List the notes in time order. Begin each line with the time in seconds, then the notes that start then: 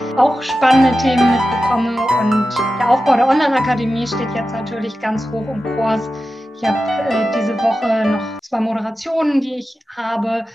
Already playing: A2 F#3 D4 A4 D6
0.49 A5
0.71 E2 G5
0.82 A5
0.93 G5
1.06 F#5
1.18 G3 G4 G5
1.28 A5
1.39 B5
1.52 A5
1.63 B5
1.97 C6
2.09 B2 B5
2.32 E6
2.56 G3 G4 C6
2.80 B5
2.93 A5
3.06 G5
3.31 A5
3.57 D2 B5
4.12 G3 D4 G4
5.15 D2
5.65 A3 D4 F#4
6.64 G2 G5
6.75 E5
6.88 F#5
7.11 B3 D4 G4 E5
7.33 D5
7.59 G5
7.71 F#5
7.82 E5
8.04 G2 D5